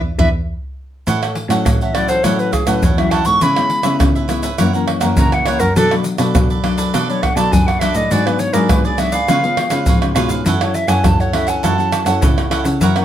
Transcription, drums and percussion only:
0.18 surdo loud
1.07 pandeiro medium
1.07 shaker medium
1.07 surdo medium
1.23 pandeiro soft
1.23 tamborim medium
1.23 shaker soft
1.35 pandeiro medium
1.50 pandeiro medium
1.50 tamborim medium
1.50 shaker medium
1.66 pandeiro medium
1.66 tamborim medium
1.66 shaker medium
1.66 surdo medium
1.81 pandeiro soft
1.81 shaker soft
1.95 pandeiro medium
1.95 tamborim medium
2.08 pandeiro medium
2.08 shaker medium
2.24 pandeiro medium
2.24 tamborim medium
2.24 shaker medium
2.24 surdo medium
2.39 pandeiro soft
2.39 shaker soft
2.53 pandeiro medium
2.53 tamborim medium
2.53 shaker medium
2.53 surdo medium
2.67 pandeiro medium
2.67 tamborim medium
2.67 shaker medium
2.83 pandeiro medium
2.83 shaker medium
2.83 surdo loud
2.98 pandeiro soft
2.98 tamborim medium
2.98 shaker soft
3.11 pandeiro medium
3.11 tamborim medium
3.25 pandeiro medium
3.25 shaker medium
3.41 pandeiro medium
3.41 shaker medium
3.41 surdo medium
3.56 pandeiro soft
3.56 tamborim medium
3.56 shaker soft
3.70 pandeiro medium
3.83 pandeiro medium
3.83 tamborim medium
3.83 shaker medium
4.00 pandeiro medium
4.00 tamborim medium
4.00 shaker medium
4.00 surdo loud
4.16 pandeiro soft
4.16 shaker soft
4.29 pandeiro medium
4.29 tamborim medium
4.29 shaker medium
4.43 pandeiro medium
4.43 shaker medium
4.58 pandeiro medium
4.58 tamborim medium
4.58 shaker medium
4.58 surdo medium
4.75 pandeiro soft
4.75 shaker soft
4.88 pandeiro medium
4.88 tamborim medium
5.01 pandeiro medium
5.01 tamborim medium
5.01 shaker medium
5.17 pandeiro medium
5.17 shaker medium
5.17 surdo loud
5.32 pandeiro soft
5.32 tamborim medium
5.32 shaker soft
5.46 pandeiro medium
5.46 tamborim medium
5.60 pandeiro medium
5.60 shaker medium
5.76 pandeiro medium
5.76 shaker medium
5.76 surdo medium
5.91 pandeiro soft
5.91 tamborim medium
5.91 shaker soft
6.04 pandeiro medium
6.04 shaker medium
6.18 pandeiro medium
6.18 tamborim medium
6.18 shaker medium
6.35 pandeiro medium
6.35 tamborim medium
6.35 shaker medium
6.35 surdo loud
6.50 pandeiro soft
6.50 shaker soft
6.64 pandeiro medium
6.64 tamborim medium
6.78 pandeiro medium
6.78 shaker medium
6.94 pandeiro medium
6.94 tamborim medium
6.94 shaker medium
6.94 surdo medium
7.09 pandeiro soft
7.09 shaker soft
7.23 pandeiro medium
7.23 tamborim medium
7.23 surdo medium
7.37 pandeiro medium
7.37 tamborim medium
7.37 shaker medium
7.53 pandeiro medium
7.53 shaker medium
7.53 surdo loud
7.68 pandeiro soft
7.68 tamborim medium
7.68 shaker soft
7.81 pandeiro medium
7.81 tamborim medium
7.81 shaker medium
7.95 pandeiro medium
7.95 shaker medium
8.11 pandeiro medium
8.11 shaker medium
8.11 surdo medium
8.27 pandeiro soft
8.27 tamborim medium
8.27 shaker soft
8.39 pandeiro medium
8.39 shaker medium
8.54 pandeiro medium
8.54 tamborim medium
8.54 shaker medium
8.69 pandeiro medium
8.69 tamborim medium
8.69 shaker medium
8.69 surdo loud
8.85 pandeiro soft
8.85 shaker soft
8.98 pandeiro medium
8.98 tamborim medium
8.98 shaker medium
9.12 pandeiro medium
9.12 shaker medium
9.28 pandeiro medium
9.28 tamborim medium
9.28 shaker medium
9.28 surdo medium
9.44 pandeiro soft
9.44 shaker soft
9.57 pandeiro medium
9.57 tamborim medium
9.70 pandeiro medium
9.70 tamborim medium
9.70 shaker medium
9.86 pandeiro medium
9.86 shaker medium
9.86 surdo loud
10.02 pandeiro soft
10.02 tamborim medium
10.02 shaker soft
10.16 pandeiro medium
10.16 tamborim medium
10.16 shaker medium
10.29 pandeiro medium
10.29 shaker medium
10.46 pandeiro medium
10.46 shaker medium
10.46 surdo medium
10.61 pandeiro soft
10.61 tamborim medium
10.61 shaker soft
10.74 pandeiro medium
10.74 shaker medium
10.88 pandeiro medium
10.88 tamborim medium
10.88 shaker medium
11.04 pandeiro medium
11.04 tamborim medium
11.04 shaker medium
11.04 surdo loud
11.20 pandeiro soft
11.20 shaker soft
11.33 pandeiro medium
11.33 tamborim medium
11.48 pandeiro medium
11.48 shaker medium
11.64 pandeiro medium
11.64 tamborim medium
11.64 shaker medium
11.64 surdo medium
11.80 pandeiro soft
11.80 shaker soft
11.92 pandeiro medium
11.92 tamborim medium
11.92 shaker medium
12.06 pandeiro medium
12.06 tamborim medium
12.06 shaker medium
12.22 pandeiro medium
12.22 shaker medium
12.22 surdo loud
12.38 pandeiro soft
12.38 tamborim medium
12.38 shaker soft
12.51 pandeiro medium
12.51 tamborim medium
12.65 pandeiro medium
12.65 shaker medium
12.81 pandeiro medium
12.81 shaker medium
12.81 surdo medium
12.96 pandeiro soft
12.96 tamborim medium
12.96 shaker soft

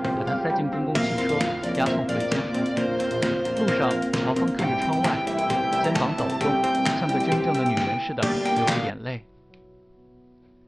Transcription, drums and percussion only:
0.05 kick loud
0.95 kick loud
0.95 closed hi-hat medium
0.95 crash medium
1.18 closed hi-hat medium
1.29 closed hi-hat medium
1.41 kick loud
1.41 snare loud
1.41 closed hi-hat medium
1.64 closed hi-hat medium
1.75 closed hi-hat medium
1.86 kick loud
1.86 closed hi-hat medium
2.09 closed hi-hat medium
2.20 closed hi-hat medium
2.32 kick loud
2.32 snare loud
2.32 closed hi-hat medium
2.54 closed hi-hat medium
2.66 closed hi-hat medium
2.77 kick loud
2.77 closed hi-hat medium
3.00 closed hi-hat medium
3.11 closed hi-hat medium
3.22 kick loud
3.22 snare loud
3.22 closed hi-hat medium
3.45 closed hi-hat medium
3.57 closed hi-hat medium
3.68 kick loud
3.68 closed hi-hat medium
3.91 closed hi-hat medium
4.02 closed hi-hat medium
4.13 kick loud
4.13 snare loud
4.13 closed hi-hat medium
4.36 closed hi-hat medium
4.48 closed hi-hat medium
4.59 kick loud
4.59 closed hi-hat medium
4.82 closed hi-hat medium
4.93 closed hi-hat medium
5.04 kick loud
5.04 snare loud
5.04 closed hi-hat medium
5.27 closed hi-hat medium
5.39 closed hi-hat medium
5.50 kick loud
5.50 closed hi-hat medium
5.73 closed hi-hat medium
5.84 closed hi-hat medium
5.95 kick loud
5.95 snare loud
5.95 closed hi-hat medium
6.18 closed hi-hat medium
6.30 closed hi-hat medium
6.41 kick loud
6.41 closed hi-hat medium
6.64 closed hi-hat medium
6.75 closed hi-hat medium
6.86 kick loud
6.86 snare loud
6.86 clap medium
6.86 closed hi-hat medium
7.09 closed hi-hat medium
7.20 closed hi-hat medium
7.32 kick loud
7.32 closed hi-hat medium
7.54 closed hi-hat medium
7.66 closed hi-hat medium
7.77 kick loud
7.77 snare medium
8.23 kick loud
8.23 closed hi-hat medium
8.23 crash loud
8.46 closed hi-hat medium
8.56 closed hi-hat medium
8.68 kick loud
8.68 snare loud
8.68 clap medium
8.68 closed hi-hat medium

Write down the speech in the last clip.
把他塞进公共汽车，押送回家。路上，乔芳看着窗外，肩膀抖动，像个真正的女人似的，流着眼泪。